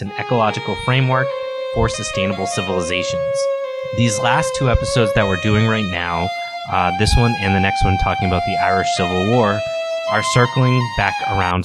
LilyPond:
\new Staff \with { instrumentName = "Violin" } { \time 6/8 \key f \minor \tempo 4. = 52 aes'8 bes'8. des''16 c''8. ees''16 des''16 f''16 | ees''16 c''16 des''4 c''4. | des''8 ees''4 f''4 g''8 | aes''8 g''4 f''4 ees''8 |
e''4 c'''8 bes''16 c'''16 bes''16 aes''16 g''16 bes''16 | }